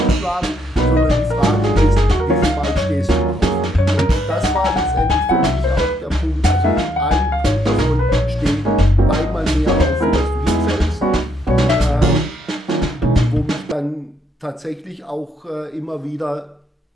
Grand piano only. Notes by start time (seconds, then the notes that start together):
0.76 F#3 A#3 B3 D#4 B4
0.97 D#5
1.11 D5
1.30 A#4
1.42 F#3 G#3 D4 F4 F#4
1.64 G#4
1.77 A#4
1.96 G#4
2.11 F#4
2.20 A#4
2.29 F#3 A#3 C#4 F4 C#5
2.42 F5
2.64 D#5
2.77 C#5
3.09 F#3 A#3 C#4 F4
3.42 F#3 A#3 C#4 G#4
3.78 C#5
3.98 A#4
4.11 B4
4.30 D#5
4.44 F#5
4.56 A#5
4.65 G#5
4.76 F#5
4.97 G5
5.10 G#5
5.29 F#3 B3 C4 E4 F#5
5.43 E5
5.64 C5
5.77 B4
6.45 F#5
6.64 G#3 A#3 D#4 F4 E5
6.77 F5
6.96 F#5
7.11 G#5
7.32 F5
7.45 C#5
7.66 G#3 B3 D#4 F4 G#4
7.79 A#4
7.99 B4
8.09 C5 C#5
8.65 G#3 A#3 C#4 D#4
8.98 F#3 A#3 C4 D#4
9.09 D5
9.14 D#5
9.66 F#3 A#3 C4 D#4 C#5
9.76 B4
9.81 C5
10.00 G#3 B3 D#4 E4 A#4
10.15 G#4
10.46 G#3 B3 D#4 E4
11.01 G3 B3 C#4 F#4
11.47 G3 B3 C#4 F#4 C#5
11.69 E5
12.02 D#2 F#3 A#3 C#4 F4
12.68 D#3 F#3 A#3 C#4 F4
13.02 E3 G#3 A#3 C#4 D#4